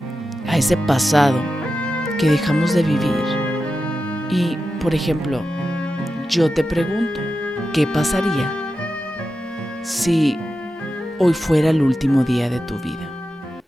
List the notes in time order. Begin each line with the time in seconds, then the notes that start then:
0.00 C3 A#3
0.21 G#2
0.41 G#2 C3 G#3 D#4
0.64 D#3
0.83 G#3
1.02 C4
1.22 G#3 C4
1.44 D#3
1.63 C3 A#3 C5
1.85 D#3
2.05 G#3 A#4
2.22 C4
2.28 C#5
2.43 G#3
2.49 C5
2.63 D#3
2.69 A#4
2.83 G#2 C3 G#4
3.02 C3
3.23 D#3
3.44 G#3
3.63 D#3 G#3 D#4
3.82 C3
4.01 G#2
4.21 C3
4.41 D#3 G3
4.59 G#3
4.80 D#3
4.99 C3
5.19 C#3 F3 C#4
5.58 C#3 F3
5.98 C#3 F3 A#3
6.37 C#3 F3 G#3 A#4
6.77 C#3 F3 G#4
7.17 C#3 F3
7.56 A#2 G3 A#3 G4
7.97 A#2 G3
8.36 A#2 G3 A#3
8.77 A#2 G3 D#5
9.18 A#2 G3 A#3 C#5
9.57 A#2 G3
9.97 B2 G3 A3 F4
10.37 B2 G3 G#3
10.79 C3 F3 G#4
11.01 A#4
11.22 C3 F3 C5
11.64 C3 E3 G3 A#4
12.08 C3 E3 G4
12.52 F2 F3 G4
12.99 F2 F3
13.43 F2 F3 C4 F4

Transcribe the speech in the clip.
a ese pasado que dejamos de vivir. Y, por ejemplo, yo te pregunto, ¿qué pasaría si hoy fuera el último día de tu vida.